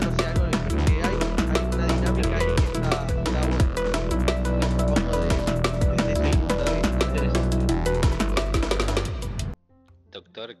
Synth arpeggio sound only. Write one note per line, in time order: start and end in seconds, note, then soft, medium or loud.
0.02 0.18 E4 medium
0.19 0.35 E5 loud
0.36 0.42 B4 medium
0.53 0.69 E4 medium
0.70 0.77 E4 medium
0.87 0.98 E4 medium
1.04 1.20 B4 loud
1.21 1.32 E4 medium
1.38 1.54 E4 medium
1.55 1.71 E5 loud
1.72 1.79 B4 medium
1.89 2.05 E4 medium
2.06 2.13 E4 medium
2.23 2.34 E4 medium
2.40 2.57 B4 loud
2.57 2.68 E4 medium
2.75 2.91 E4 medium
2.92 3.08 E5 loud
3.09 3.15 B4 medium
3.26 3.42 E4 medium
3.43 3.49 E4 medium
3.60 3.71 E4 medium
3.77 3.93 B4 loud
3.94 4.05 E5 medium
4.11 4.27 E4 medium
4.28 4.44 E5 loud
4.45 4.52 B4 medium
4.62 4.78 E4 medium
4.79 4.86 E4 medium
4.96 5.07 E4 medium
5.13 5.29 B4 loud
5.30 5.41 E5 medium
5.47 5.63 E4 medium
5.64 5.81 E5 loud
5.81 5.88 B4 medium
5.98 6.14 E4 medium
6.15 6.22 E4 medium
6.33 6.44 E4 medium
6.50 6.66 B4 loud
6.67 6.78 E5 medium
6.84 7.00 E4 medium
7.01 7.17 E5 loud
7.18 7.24 B4 medium
7.35 7.51 E4 medium
7.52 7.58 E4 medium
7.69 7.80 E4 medium
7.86 8.02 B4 loud
8.03 8.14 E5 medium
8.20 8.36 E4 medium
8.37 8.53 E5 loud
8.54 8.65 E4 loud
8.71 8.82 B4 medium
8.88 8.99 E4 medium
9.05 9.16 E4 medium
9.22 9.38 B4 loud
9.39 9.50 E5 medium